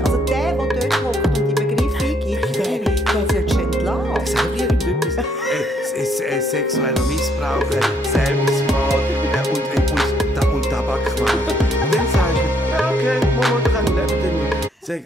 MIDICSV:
0, 0, Header, 1, 7, 480
1, 0, Start_track
1, 0, Tempo, 431655
1, 63, Time_signature, 4, 2, 24, 8
1, 16334, End_track
2, 0, Start_track
2, 0, Title_t, "Harp"
2, 0, Program_c, 0, 46
2, 0, Note_on_c, 0, 67, 85
2, 0, Note_on_c, 0, 70, 74
2, 0, Note_on_c, 0, 72, 79
2, 62, Note_on_c, 0, 73, 96
2, 128, Note_off_c, 0, 72, 0
2, 304, Note_on_c, 0, 72, 81
2, 371, Note_off_c, 0, 73, 0
2, 658, Note_off_c, 0, 70, 0
2, 662, Note_on_c, 0, 70, 67
2, 904, Note_on_c, 0, 68, 74
2, 971, Note_off_c, 0, 67, 0
2, 1264, Note_on_c, 0, 67, 88
2, 1331, Note_off_c, 0, 68, 0
2, 1504, Note_on_c, 0, 68, 78
2, 1571, Note_off_c, 0, 67, 0
2, 1737, Note_off_c, 0, 68, 0
2, 1742, Note_on_c, 0, 68, 82
2, 1984, Note_on_c, 0, 73, 102
2, 2050, Note_off_c, 0, 72, 0
2, 2223, Note_on_c, 0, 72, 80
2, 2290, Note_off_c, 0, 73, 0
2, 2579, Note_off_c, 0, 70, 0
2, 2583, Note_on_c, 0, 70, 67
2, 2818, Note_off_c, 0, 68, 0
2, 2822, Note_on_c, 0, 68, 68
2, 3184, Note_on_c, 0, 67, 82
2, 3250, Note_off_c, 0, 68, 0
2, 3425, Note_on_c, 0, 68, 85
2, 3492, Note_off_c, 0, 67, 0
2, 3659, Note_off_c, 0, 68, 0
2, 3663, Note_on_c, 0, 68, 75
2, 3903, Note_on_c, 0, 73, 105
2, 3969, Note_off_c, 0, 72, 0
2, 4143, Note_on_c, 0, 72, 77
2, 4209, Note_off_c, 0, 73, 0
2, 4497, Note_off_c, 0, 70, 0
2, 4501, Note_on_c, 0, 70, 68
2, 4739, Note_off_c, 0, 68, 0
2, 4743, Note_on_c, 0, 68, 70
2, 5100, Note_on_c, 0, 67, 79
2, 5167, Note_off_c, 0, 68, 0
2, 5339, Note_off_c, 0, 70, 0
2, 5343, Note_on_c, 0, 70, 85
2, 5578, Note_off_c, 0, 70, 0
2, 5583, Note_on_c, 0, 70, 83
2, 5822, Note_on_c, 0, 73, 106
2, 5889, Note_off_c, 0, 72, 0
2, 6063, Note_on_c, 0, 72, 77
2, 6130, Note_off_c, 0, 73, 0
2, 6419, Note_off_c, 0, 70, 0
2, 6424, Note_on_c, 0, 70, 70
2, 6664, Note_on_c, 0, 68, 75
2, 6731, Note_off_c, 0, 67, 0
2, 7022, Note_on_c, 0, 67, 89
2, 7088, Note_off_c, 0, 68, 0
2, 7260, Note_off_c, 0, 70, 0
2, 7264, Note_on_c, 0, 70, 80
2, 7498, Note_off_c, 0, 70, 0
2, 7503, Note_on_c, 0, 70, 75
2, 7742, Note_on_c, 0, 73, 101
2, 7808, Note_off_c, 0, 72, 0
2, 7983, Note_on_c, 0, 72, 82
2, 8049, Note_off_c, 0, 73, 0
2, 8338, Note_off_c, 0, 70, 0
2, 8342, Note_on_c, 0, 70, 68
2, 8585, Note_on_c, 0, 68, 77
2, 8651, Note_off_c, 0, 67, 0
2, 8944, Note_on_c, 0, 67, 88
2, 9011, Note_off_c, 0, 68, 0
2, 9186, Note_on_c, 0, 68, 81
2, 9253, Note_off_c, 0, 67, 0
2, 9419, Note_off_c, 0, 68, 0
2, 9423, Note_on_c, 0, 68, 85
2, 9666, Note_on_c, 0, 73, 101
2, 9733, Note_off_c, 0, 72, 0
2, 9903, Note_on_c, 0, 72, 82
2, 9970, Note_off_c, 0, 73, 0
2, 10259, Note_off_c, 0, 70, 0
2, 10263, Note_on_c, 0, 70, 67
2, 10498, Note_off_c, 0, 68, 0
2, 10503, Note_on_c, 0, 68, 74
2, 10863, Note_on_c, 0, 67, 81
2, 10930, Note_off_c, 0, 68, 0
2, 11104, Note_on_c, 0, 68, 85
2, 11170, Note_off_c, 0, 67, 0
2, 11338, Note_off_c, 0, 68, 0
2, 11342, Note_on_c, 0, 68, 80
2, 11581, Note_on_c, 0, 73, 108
2, 11648, Note_off_c, 0, 72, 0
2, 11823, Note_on_c, 0, 72, 76
2, 11890, Note_off_c, 0, 73, 0
2, 12176, Note_off_c, 0, 70, 0
2, 12181, Note_on_c, 0, 70, 69
2, 12420, Note_off_c, 0, 68, 0
2, 12424, Note_on_c, 0, 68, 75
2, 12780, Note_on_c, 0, 67, 83
2, 12847, Note_off_c, 0, 68, 0
2, 13019, Note_off_c, 0, 70, 0
2, 13024, Note_on_c, 0, 70, 84
2, 13259, Note_off_c, 0, 70, 0
2, 13263, Note_on_c, 0, 70, 86
2, 13501, Note_on_c, 0, 73, 108
2, 13568, Note_off_c, 0, 72, 0
2, 13743, Note_on_c, 0, 72, 80
2, 13810, Note_off_c, 0, 73, 0
2, 14099, Note_off_c, 0, 70, 0
2, 14103, Note_on_c, 0, 70, 67
2, 14344, Note_on_c, 0, 68, 77
2, 14411, Note_off_c, 0, 67, 0
2, 14702, Note_on_c, 0, 67, 90
2, 14769, Note_off_c, 0, 68, 0
2, 14939, Note_off_c, 0, 70, 0
2, 14943, Note_on_c, 0, 70, 81
2, 15177, Note_off_c, 0, 70, 0
2, 15181, Note_on_c, 0, 70, 75
2, 15421, Note_on_c, 0, 73, 100
2, 15487, Note_off_c, 0, 72, 0
2, 15663, Note_on_c, 0, 72, 82
2, 15730, Note_off_c, 0, 73, 0
2, 16018, Note_off_c, 0, 70, 0
2, 16022, Note_on_c, 0, 70, 69
2, 16265, Note_on_c, 0, 68, 75
2, 16331, Note_off_c, 0, 67, 0
2, 16334, Note_off_c, 0, 68, 0
2, 16334, Note_off_c, 0, 70, 0
2, 16334, Note_off_c, 0, 72, 0
2, 16334, End_track
3, 0, Start_track
3, 0, Title_t, "String section"
3, 0, Program_c, 1, 48
3, 7743, Note_on_c, 1, 63, 83
3, 7743, Note_on_c, 1, 68, 94
3, 7744, Note_on_c, 1, 49, 84
3, 7744, Note_on_c, 1, 61, 77
3, 11545, Note_off_c, 1, 49, 0
3, 11545, Note_off_c, 1, 61, 0
3, 11545, Note_off_c, 1, 63, 0
3, 11545, Note_off_c, 1, 68, 0
3, 11583, Note_on_c, 1, 48, 89
3, 11583, Note_on_c, 1, 60, 83
3, 11583, Note_on_c, 1, 63, 82
3, 11583, Note_on_c, 1, 70, 95
3, 15385, Note_off_c, 1, 48, 0
3, 15385, Note_off_c, 1, 60, 0
3, 15385, Note_off_c, 1, 70, 0
3, 15423, Note_on_c, 1, 49, 88
3, 15424, Note_on_c, 1, 61, 80
3, 15424, Note_on_c, 1, 68, 95
3, 16334, Note_off_c, 1, 49, 0
3, 16334, Note_off_c, 1, 61, 0
3, 16334, Note_off_c, 1, 63, 0
3, 16334, Note_off_c, 1, 68, 0
3, 16334, End_track
4, 0, Start_track
4, 0, Title_t, "Grand piano"
4, 0, Program_c, 2, 0
4, 0, Control_c, 2, 64, 127
4, 24, Note_on_c, 2, 51, 68
4, 53, Note_on_c, 2, 56, 68
4, 76, Control_c, 2, 64, 0
4, 83, Note_on_c, 2, 61, 66
4, 112, Note_on_c, 2, 68, 73
4, 305, Control_c, 2, 64, 127
4, 3839, Note_off_c, 2, 51, 0
4, 3854, Note_off_c, 2, 56, 0
4, 3862, Note_on_c, 2, 51, 69
4, 3868, Note_off_c, 2, 61, 0
4, 3883, Note_off_c, 2, 68, 0
4, 3891, Note_on_c, 2, 58, 62
4, 3916, Control_c, 2, 64, 0
4, 3920, Note_on_c, 2, 60, 70
4, 3950, Note_on_c, 2, 70, 76
4, 4110, Control_c, 2, 64, 127
4, 7438, Note_off_c, 2, 51, 0
4, 7453, Note_off_c, 2, 58, 0
4, 7467, Note_off_c, 2, 60, 0
4, 7482, Note_off_c, 2, 70, 0
4, 7485, Note_on_c, 2, 51, 48
4, 7500, Note_on_c, 2, 58, 50
4, 7515, Note_on_c, 2, 60, 49
4, 7529, Note_on_c, 2, 67, 58
4, 7734, Note_off_c, 2, 51, 0
4, 7742, Note_off_c, 2, 58, 0
4, 7749, Note_off_c, 2, 60, 0
4, 7756, Note_off_c, 2, 67, 0
4, 7757, Control_c, 2, 64, 0
4, 7968, Control_c, 2, 64, 127
4, 11594, Control_c, 2, 64, 0
4, 15384, Note_on_c, 2, 51, 68
4, 15413, Note_on_c, 2, 56, 66
4, 15443, Note_on_c, 2, 61, 66
4, 15472, Note_on_c, 2, 68, 76
4, 15622, Control_c, 2, 64, 127
4, 16334, Note_off_c, 2, 51, 0
4, 16334, Note_off_c, 2, 56, 0
4, 16334, Note_off_c, 2, 61, 0
4, 16334, Note_off_c, 2, 68, 0
4, 16334, End_track
5, 0, Start_track
5, 0, Title_t, "808-style bass"
5, 0, Program_c, 3, 38
5, 63, Note_on_c, 3, 37, 103
5, 902, Note_on_c, 3, 44, 100
5, 919, Note_off_c, 3, 37, 0
5, 1142, Note_on_c, 3, 37, 99
5, 1159, Note_off_c, 3, 44, 0
5, 1371, Note_off_c, 3, 37, 0
5, 1383, Note_on_c, 3, 49, 106
5, 1959, Note_off_c, 3, 49, 0
5, 1983, Note_on_c, 3, 37, 112
5, 2213, Note_off_c, 3, 37, 0
5, 2223, Note_on_c, 3, 37, 102
5, 2703, Note_on_c, 3, 49, 100
5, 2720, Note_off_c, 3, 37, 0
5, 2817, Note_off_c, 3, 49, 0
5, 3183, Note_on_c, 3, 37, 105
5, 3644, Note_off_c, 3, 37, 0
5, 3664, Note_on_c, 3, 37, 106
5, 3894, Note_off_c, 3, 37, 0
5, 3903, Note_on_c, 3, 36, 113
5, 5179, Note_off_c, 3, 36, 0
5, 5224, Note_on_c, 3, 36, 110
5, 5464, Note_on_c, 3, 51, 101
5, 5480, Note_off_c, 3, 36, 0
5, 5643, Note_on_c, 3, 36, 105
5, 5660, Note_off_c, 3, 51, 0
5, 5814, Note_off_c, 3, 36, 0
5, 7744, Note_on_c, 3, 37, 104
5, 8584, Note_on_c, 3, 44, 101
5, 8600, Note_off_c, 3, 37, 0
5, 8823, Note_on_c, 3, 37, 101
5, 8840, Note_off_c, 3, 44, 0
5, 9051, Note_off_c, 3, 37, 0
5, 9064, Note_on_c, 3, 49, 107
5, 9640, Note_off_c, 3, 49, 0
5, 9664, Note_on_c, 3, 37, 109
5, 9894, Note_off_c, 3, 37, 0
5, 9903, Note_on_c, 3, 37, 104
5, 10383, Note_on_c, 3, 49, 99
5, 10399, Note_off_c, 3, 37, 0
5, 10497, Note_off_c, 3, 49, 0
5, 10864, Note_on_c, 3, 37, 102
5, 11324, Note_off_c, 3, 37, 0
5, 11344, Note_on_c, 3, 37, 105
5, 11574, Note_off_c, 3, 37, 0
5, 11583, Note_on_c, 3, 36, 114
5, 12859, Note_off_c, 3, 36, 0
5, 12904, Note_on_c, 3, 36, 111
5, 13144, Note_on_c, 3, 51, 104
5, 13160, Note_off_c, 3, 36, 0
5, 13323, Note_on_c, 3, 36, 101
5, 13340, Note_off_c, 3, 51, 0
5, 13494, Note_off_c, 3, 36, 0
5, 13503, Note_on_c, 3, 36, 114
5, 13733, Note_off_c, 3, 36, 0
5, 13743, Note_on_c, 3, 36, 106
5, 14224, Note_on_c, 3, 48, 101
5, 14240, Note_off_c, 3, 36, 0
5, 14680, Note_off_c, 3, 48, 0
5, 14703, Note_on_c, 3, 48, 109
5, 15164, Note_off_c, 3, 48, 0
5, 15183, Note_on_c, 3, 36, 108
5, 15414, Note_off_c, 3, 36, 0
5, 15422, Note_on_c, 3, 37, 106
5, 16263, Note_on_c, 3, 44, 99
5, 16280, Note_off_c, 3, 37, 0
5, 16334, Note_off_c, 3, 44, 0
5, 16334, End_track
6, 0, Start_track
6, 0, Title_t, "Swell"
6, 0, Program_c, 4, 103
6, 5824, Note_on_c, 4, 60, 87
6, 7743, Note_off_c, 4, 60, 0
6, 16334, End_track
7, 0, Start_track
7, 0, Title_t, "Drums"
7, 63, Note_on_c, 9, 36, 108
7, 63, Note_on_c, 9, 42, 73
7, 174, Note_off_c, 9, 36, 0
7, 174, Note_off_c, 9, 42, 0
7, 304, Note_on_c, 9, 42, 75
7, 415, Note_off_c, 9, 42, 0
7, 783, Note_on_c, 9, 37, 97
7, 894, Note_off_c, 9, 37, 0
7, 903, Note_on_c, 9, 42, 74
7, 1014, Note_off_c, 9, 42, 0
7, 1021, Note_on_c, 9, 42, 62
7, 1023, Note_on_c, 9, 39, 118
7, 1132, Note_off_c, 9, 42, 0
7, 1134, Note_off_c, 9, 39, 0
7, 1264, Note_on_c, 9, 42, 67
7, 1375, Note_off_c, 9, 42, 0
7, 1383, Note_on_c, 9, 36, 94
7, 1495, Note_off_c, 9, 36, 0
7, 1503, Note_on_c, 9, 42, 77
7, 1614, Note_off_c, 9, 42, 0
7, 1743, Note_on_c, 9, 42, 85
7, 1744, Note_on_c, 9, 37, 104
7, 1854, Note_off_c, 9, 42, 0
7, 1855, Note_off_c, 9, 37, 0
7, 1983, Note_on_c, 9, 36, 108
7, 1983, Note_on_c, 9, 42, 73
7, 2094, Note_off_c, 9, 36, 0
7, 2094, Note_off_c, 9, 42, 0
7, 2223, Note_on_c, 9, 42, 76
7, 2334, Note_off_c, 9, 42, 0
7, 2703, Note_on_c, 9, 37, 97
7, 2814, Note_off_c, 9, 37, 0
7, 2823, Note_on_c, 9, 42, 75
7, 2934, Note_off_c, 9, 42, 0
7, 2941, Note_on_c, 9, 42, 70
7, 3052, Note_off_c, 9, 42, 0
7, 3183, Note_on_c, 9, 36, 102
7, 3294, Note_off_c, 9, 36, 0
7, 3304, Note_on_c, 9, 42, 76
7, 3416, Note_off_c, 9, 42, 0
7, 3423, Note_on_c, 9, 39, 109
7, 3534, Note_off_c, 9, 39, 0
7, 3662, Note_on_c, 9, 42, 78
7, 3663, Note_on_c, 9, 37, 104
7, 3664, Note_on_c, 9, 36, 92
7, 3773, Note_off_c, 9, 42, 0
7, 3774, Note_off_c, 9, 37, 0
7, 3775, Note_off_c, 9, 36, 0
7, 3903, Note_on_c, 9, 36, 111
7, 3903, Note_on_c, 9, 42, 76
7, 4014, Note_off_c, 9, 36, 0
7, 4014, Note_off_c, 9, 42, 0
7, 4144, Note_on_c, 9, 42, 73
7, 4255, Note_off_c, 9, 42, 0
7, 4624, Note_on_c, 9, 37, 99
7, 4735, Note_off_c, 9, 37, 0
7, 4744, Note_on_c, 9, 42, 75
7, 4855, Note_off_c, 9, 42, 0
7, 4861, Note_on_c, 9, 42, 64
7, 4864, Note_on_c, 9, 39, 123
7, 4973, Note_off_c, 9, 42, 0
7, 4975, Note_off_c, 9, 39, 0
7, 5104, Note_on_c, 9, 42, 68
7, 5216, Note_off_c, 9, 42, 0
7, 5224, Note_on_c, 9, 36, 98
7, 5335, Note_off_c, 9, 36, 0
7, 5343, Note_on_c, 9, 42, 76
7, 5454, Note_off_c, 9, 42, 0
7, 5582, Note_on_c, 9, 42, 82
7, 5583, Note_on_c, 9, 37, 100
7, 5694, Note_off_c, 9, 42, 0
7, 5695, Note_off_c, 9, 37, 0
7, 7743, Note_on_c, 9, 36, 110
7, 7743, Note_on_c, 9, 42, 74
7, 7743, Note_on_c, 9, 49, 105
7, 7854, Note_off_c, 9, 36, 0
7, 7854, Note_off_c, 9, 49, 0
7, 7855, Note_off_c, 9, 42, 0
7, 7984, Note_on_c, 9, 42, 75
7, 8095, Note_off_c, 9, 42, 0
7, 8464, Note_on_c, 9, 37, 100
7, 8575, Note_off_c, 9, 37, 0
7, 8584, Note_on_c, 9, 42, 76
7, 8695, Note_off_c, 9, 42, 0
7, 8703, Note_on_c, 9, 42, 64
7, 8705, Note_on_c, 9, 39, 125
7, 8814, Note_off_c, 9, 42, 0
7, 8816, Note_off_c, 9, 39, 0
7, 8945, Note_on_c, 9, 42, 66
7, 9056, Note_off_c, 9, 42, 0
7, 9064, Note_on_c, 9, 36, 98
7, 9175, Note_off_c, 9, 36, 0
7, 9185, Note_on_c, 9, 42, 78
7, 9296, Note_off_c, 9, 42, 0
7, 9424, Note_on_c, 9, 42, 86
7, 9425, Note_on_c, 9, 37, 104
7, 9535, Note_off_c, 9, 42, 0
7, 9536, Note_off_c, 9, 37, 0
7, 9664, Note_on_c, 9, 36, 112
7, 9664, Note_on_c, 9, 42, 76
7, 9775, Note_off_c, 9, 36, 0
7, 9776, Note_off_c, 9, 42, 0
7, 9905, Note_on_c, 9, 42, 76
7, 10016, Note_off_c, 9, 42, 0
7, 10384, Note_on_c, 9, 37, 101
7, 10495, Note_off_c, 9, 37, 0
7, 10504, Note_on_c, 9, 42, 77
7, 10615, Note_off_c, 9, 42, 0
7, 10621, Note_on_c, 9, 42, 73
7, 10733, Note_off_c, 9, 42, 0
7, 10863, Note_on_c, 9, 36, 101
7, 10975, Note_off_c, 9, 36, 0
7, 10985, Note_on_c, 9, 42, 80
7, 11096, Note_off_c, 9, 42, 0
7, 11103, Note_on_c, 9, 39, 112
7, 11214, Note_off_c, 9, 39, 0
7, 11342, Note_on_c, 9, 42, 78
7, 11343, Note_on_c, 9, 37, 102
7, 11344, Note_on_c, 9, 36, 94
7, 11454, Note_off_c, 9, 42, 0
7, 11455, Note_off_c, 9, 36, 0
7, 11455, Note_off_c, 9, 37, 0
7, 11583, Note_on_c, 9, 36, 113
7, 11583, Note_on_c, 9, 42, 74
7, 11694, Note_off_c, 9, 36, 0
7, 11694, Note_off_c, 9, 42, 0
7, 11824, Note_on_c, 9, 42, 79
7, 11935, Note_off_c, 9, 42, 0
7, 12303, Note_on_c, 9, 37, 99
7, 12415, Note_off_c, 9, 37, 0
7, 12423, Note_on_c, 9, 42, 77
7, 12535, Note_off_c, 9, 42, 0
7, 12541, Note_on_c, 9, 42, 67
7, 12543, Note_on_c, 9, 39, 124
7, 12652, Note_off_c, 9, 42, 0
7, 12654, Note_off_c, 9, 39, 0
7, 12784, Note_on_c, 9, 42, 69
7, 12895, Note_off_c, 9, 42, 0
7, 12904, Note_on_c, 9, 36, 97
7, 13015, Note_off_c, 9, 36, 0
7, 13023, Note_on_c, 9, 42, 80
7, 13134, Note_off_c, 9, 42, 0
7, 13262, Note_on_c, 9, 42, 87
7, 13263, Note_on_c, 9, 37, 101
7, 13373, Note_off_c, 9, 42, 0
7, 13374, Note_off_c, 9, 37, 0
7, 13503, Note_on_c, 9, 36, 116
7, 13614, Note_off_c, 9, 36, 0
7, 14223, Note_on_c, 9, 37, 103
7, 14334, Note_off_c, 9, 37, 0
7, 14703, Note_on_c, 9, 36, 106
7, 14814, Note_off_c, 9, 36, 0
7, 14942, Note_on_c, 9, 39, 110
7, 15053, Note_off_c, 9, 39, 0
7, 15183, Note_on_c, 9, 36, 98
7, 15183, Note_on_c, 9, 37, 101
7, 15294, Note_off_c, 9, 37, 0
7, 15295, Note_off_c, 9, 36, 0
7, 15423, Note_on_c, 9, 36, 113
7, 15423, Note_on_c, 9, 42, 74
7, 15534, Note_off_c, 9, 36, 0
7, 15534, Note_off_c, 9, 42, 0
7, 15663, Note_on_c, 9, 42, 76
7, 15774, Note_off_c, 9, 42, 0
7, 16143, Note_on_c, 9, 37, 102
7, 16254, Note_off_c, 9, 37, 0
7, 16263, Note_on_c, 9, 42, 77
7, 16334, Note_off_c, 9, 42, 0
7, 16334, End_track
0, 0, End_of_file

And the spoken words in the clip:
Also der, der dort hockt und die Begriffe eingibt, der- der, der- der solltest du entlassen. Es sagt doch irgendetwas, äh, äh, sexueller Missbrauch, äh, Selbstmord äh, und, äh, und, Ta- und Tabakwaren. Und dann sagst du, ja okay, Mama, da kann ich leben damit. Sag.